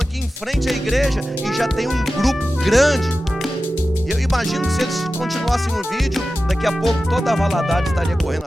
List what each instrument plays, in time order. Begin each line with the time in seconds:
0.00 analog synth bass D2, kick, closed hi-hat, maracas
0.21 closed hi-hat, maracas
0.36 closed hi-hat
0.53 analog synth bass B1, tine electric piano D3 C4 E4, kick, closed hi-hat, maracas
0.57 tine electric piano F#4 B4
0.68 finger snap, maracas
0.70 analog synth bass A1, finger snap, snare
0.89 analog synth bass A1, closed hi-hat, maracas
1.03 tine electric piano D3 C4 E4 F#4 C5, closed hi-hat, maracas
1.21 closed hi-hat, maracas
1.37 closed hi-hat, maracas
1.42 muted trumpet A4
1.57 closed hi-hat, maracas
1.71 analog synth bass B1, tine electric piano D3 C4 E4 F4, kick, closed hi-hat, maracas
1.75 tine electric piano B4
1.80 tine electric piano F#4
1.87 muted trumpet B4, closed hi-hat, maracas
1.91 analog synth bass B1
2.06 finger snap, snare, maracas
2.10 muted trumpet D5
2.24 analog synth bass C2, kick, closed hi-hat, maracas
2.41 analog synth bass D#2, open hi-hat
2.55 muted trumpet B4
2.60 snare, closed hi-hat, maracas
2.74 analog synth bass E2, tine electric piano E3 D4 F#4 G4 A4, kick, closed hi-hat, maracas
2.78 muted trumpet A4
2.96 closed hi-hat, maracas
3.11 closed hi-hat
3.24 analog synth bass D2, tine electric piano E3, muted trumpet G4, kick, closed hi-hat
3.28 tine electric piano D4 F#4 G4 A4, maracas
3.41 finger snap, maracas
3.44 finger snap, snare
3.63 closed hi-hat, maracas
3.77 analog synth bass D2, closed hi-hat, maracas
3.95 closed hi-hat, maracas
4.11 analog synth bass D2, closed hi-hat, maracas
4.30 kick, snare, closed hi-hat, maracas
4.44 tine electric piano E3 G3 D4 F#4 A4, muted trumpet F#4, closed hi-hat, maracas
4.63 analog synth bass E2, closed hi-hat, maracas
4.79 finger snap, maracas
4.81 finger snap, snare
4.98 closed hi-hat, maracas
5.13 muted trumpet E4, closed hi-hat
5.32 snare, closed hi-hat, maracas
5.48 analog synth bass E2, muted trumpet G4, kick, closed hi-hat, maracas
5.69 muted trumpet B4, closed hi-hat, maracas
5.83 muted trumpet A4, closed hi-hat
5.99 analog synth bass C2, tine electric piano E3 D4 F#4 G4, kick, closed hi-hat, maracas
6.14 finger snap, maracas
6.16 analog synth bass B1, muted trumpet B4, finger snap, snare
6.35 analog synth bass B1, muted trumpet G4, closed hi-hat, maracas
6.49 tine electric piano E3 D4 A4 F#5, muted trumpet G4, kick, closed hi-hat, maracas
6.69 closed hi-hat, maracas
6.84 analog synth bass D2, muted trumpet A4, snare, maracas
7.04 analog synth bass E2, muted trumpet B4, maracas
7.17 tine electric piano E3 D4 G4 F#5, high tom, maracas
7.21 muted trumpet G4
7.36 analog synth bass E2, high tom, maracas
7.50 finger snap, mid tom, maracas
7.55 muted trumpet D5
7.71 analog synth bass C2, mid tom, maracas
7.86 analog synth bass D2, floor tom
8.05 analog synth bass D#2, floor tom, maracas
8.19 analog synth bass E2, tine electric piano E3 D4 F#4 G4 A4, kick, closed hi-hat, maracas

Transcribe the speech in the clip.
aqui em frente à igreja e já tem um grupo grande. E eu imagino que se eles continuassem o vídeo, daqui a pouco toda a Valadares estaria correndo